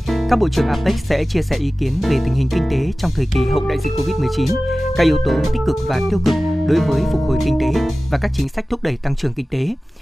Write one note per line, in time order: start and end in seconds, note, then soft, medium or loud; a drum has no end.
0.05 0.99 C2 medium
0.05 0.36 A#3 soft
0.05 0.37 E4 medium
0.05 open hi-hat soft
0.09 0.37 A4 medium
0.55 0.85 A#3 medium
0.55 0.86 E4 medium
0.55 0.86 A4 medium
0.55 closed hi-hat soft
0.72 snare soft
0.88 snare soft
0.88 open hi-hat soft
1.03 1.98 G1 medium
1.03 open hi-hat soft
1.52 cross-stick medium
1.52 closed hi-hat soft
1.85 open hi-hat soft
2.01 2.79 C2 medium
2.01 2.32 A#3 soft
2.01 2.32 E4 medium
2.01 2.32 A4 medium
2.01 open hi-hat soft
2.50 2.81 A#3 soft
2.50 2.81 E4 soft
2.50 2.81 A4 soft
2.50 closed hi-hat soft
2.83 2.91 C2 soft
2.98 3.45 G1 medium
2.98 open hi-hat soft
3.32 3.80 G4 medium
3.32 kick medium
3.32 ride medium
3.49 3.94 G1 medium
3.81 4.44 A4 medium
3.81 open hi-hat soft
3.97 4.91 F1 medium
3.97 open hi-hat soft
4.46 4.97 C5 medium
4.46 closed hi-hat soft
4.79 open hi-hat soft
4.95 5.73 C2 medium
4.95 5.47 C5 medium
4.95 open hi-hat soft
5.28 5.43 D#3 medium
5.28 5.43 A3 medium
5.28 5.44 D4 medium
5.44 5.91 A4 medium
5.44 cross-stick medium
5.44 closed hi-hat soft
5.77 5.85 C2 soft
5.77 open hi-hat soft
5.93 6.87 F2 medium
5.93 6.09 G4 medium
5.93 open hi-hat soft
6.26 7.70 D#4 medium
6.26 snare medium
6.26 ride medium
6.75 7.38 D#3 medium
6.75 7.38 A3 medium
6.75 open hi-hat soft
6.91 7.85 C2 medium
6.91 open hi-hat soft
7.40 cross-stick soft
7.40 closed hi-hat soft
7.73 7.88 A#3 medium
7.73 7.89 E4 medium
7.73 7.89 A4 medium
7.73 open hi-hat soft
7.89 8.44 C2 medium
7.89 open hi-hat soft
8.38 closed hi-hat soft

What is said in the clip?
Các bộ trưởng APEC sẽ chia sẻ ý kiến về tình hình kinh tế trong thời kỳ hậu đại dịch COVID-19, các yếu tố tích cực và tiêu cực đối với phục hồi kinh tế và các chính sách thúc đẩy tăng trưởng kinh tế.